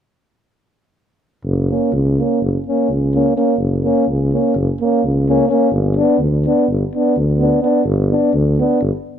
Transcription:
1.45 F#1
1.70 A#3 C#4
1.92 C#2
2.18 A#3 C#4
2.41 F#1
2.67 A#3 C#4
2.89 C#2
3.15 A#3 C#4
3.36 A#3 C#4
3.58 F#1
3.84 A#3 C#4
4.08 C#2
4.33 A#3 C#4
4.55 F#1
4.81 A#3 C#4
5.04 C#2
5.28 A#3 C#4
5.48 A#3 C#4
5.71 G1
5.97 B3 D4
6.19 D2
6.47 B3 D4
6.68 G1
6.94 B3 D4
7.16 D2
7.38 B3 D4
7.62 B3 D4
7.84 G1
8.11 B3 D4
8.34 D2
8.58 B3 D4
8.81 G1

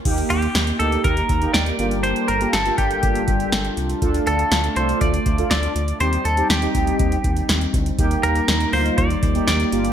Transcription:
0.05 D#2 A#3 D#4 G4, kick, closed hi-hat, crash
0.18 closed hi-hat
0.30 D#2 G4, closed hi-hat
0.42 closed hi-hat
0.55 D#2, snare, closed hi-hat
0.67 closed hi-hat
0.79 D2 A#3 D#4 G4 A4, closed hi-hat
0.92 closed hi-hat
1.04 D#2 A#4, kick, closed hi-hat
1.17 closed hi-hat
1.29 D#2, kick, closed hi-hat
1.42 A#3 D#4 G4, closed hi-hat
1.54 D#2 D5, snare, closed hi-hat
1.66 closed hi-hat
1.79 G1 G3 A#3 D4 F4 G4 A4 A#4, closed hi-hat
1.91 closed hi-hat
2.03 C5, closed hi-hat
2.16 closed hi-hat
2.28 G1 A#4, closed hi-hat
2.41 A#3 F4 G4, closed hi-hat
2.53 G1 A4, snare, closed hi-hat
2.66 A#3 F4 G4, closed hi-hat
2.78 G1 G4, kick, closed hi-hat
2.91 closed hi-hat
3.03 G1, kick, closed hi-hat
3.15 closed hi-hat
3.28 G1, kick, closed hi-hat
3.40 closed hi-hat
3.52 G1, snare, closed hi-hat
3.65 closed hi-hat
3.77 C2, closed hi-hat
3.90 closed hi-hat
4.02 D2 A3 D4 F4 A4, kick, closed hi-hat
4.14 closed hi-hat
4.27 D2 A4, closed hi-hat
4.39 closed hi-hat
4.51 D2, snare, closed hi-hat
4.64 closed hi-hat
4.76 C2 D4 F4 A4 C5, closed hi-hat
4.89 closed hi-hat
5.01 D2 D5, kick, closed hi-hat
5.14 closed hi-hat
5.26 D2, kick, closed hi-hat
5.38 D4 F4 A4, closed hi-hat
5.51 D2 D5, snare, closed hi-hat
5.63 closed hi-hat
5.75 D2, closed hi-hat
5.88 closed hi-hat
6.00 D#2 G3 C4 D#4 G4 C5, closed hi-hat
6.13 closed hi-hat
6.25 D#2 A4, closed hi-hat
6.37 C4 D#4 G4, closed hi-hat
6.50 D#2 G4, snare, closed hi-hat
6.62 C4 D#4 G4, closed hi-hat
6.75 D2, kick, closed hi-hat
6.87 closed hi-hat
6.99 D#2, kick, closed hi-hat
7.12 closed hi-hat
7.24 D#2, kick, closed hi-hat
7.37 closed hi-hat
7.49 D#2, snare, closed hi-hat
7.61 closed hi-hat
7.74 D2, kick, closed hi-hat
7.86 closed hi-hat
7.99 D#2 A#3 D#4 G4, kick, closed hi-hat
8.11 closed hi-hat
8.23 D#2 A#4, closed hi-hat
8.35 closed hi-hat
8.48 D#2, snare, closed hi-hat
8.60 closed hi-hat
8.73 D2 A#3 D#4 F4 C5, open hi-hat
8.86 closed hi-hat
8.98 D#2 D5, kick, closed hi-hat
9.10 closed hi-hat
9.23 D#2, kick, closed hi-hat
9.35 A#3 D#4 G4, closed hi-hat
9.47 D#2 D5, snare, closed hi-hat
9.60 closed hi-hat
9.72 G1 A#3 D4 F4 G4 A4 A#4, closed hi-hat
9.85 closed hi-hat

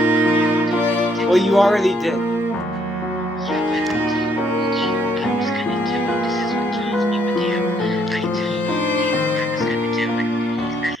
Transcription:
Already playing: A#2 D#4 F4 A#4
0.26 F3
0.71 D4 F4 A#4 D5
1.18 A#3 A#4
1.61 F4 G#4 A#4
2.08 F3 A#3 A#4
2.54 D#2 F#3
3.02 F#3
3.49 D#4 F#4 G#4 A#4
3.94 A#2 F#4
4.37 C#4 D#4 F#4 A#4
4.81 F#3 A#4
5.23 G#2 B3 G#4
5.45 C#4
5.65 F3 A#3
5.87 B3
6.07 A#3 F4 B4
6.50 G#3 B3
6.73 A#3
6.86 A#3
6.92 G#3 F4 B4
7.36 F3 F#3
7.79 A2 F3 A4
8.24 F3 C5
8.33 G3
8.41 F3
8.49 D#3
8.57 F3
8.66 D4 D#4 F4 C5
9.13 D#3 C4
9.58 A#2 D4 F4 A#4
10.09 A#3 F4 A#4
10.57 D#2 D4 F#4

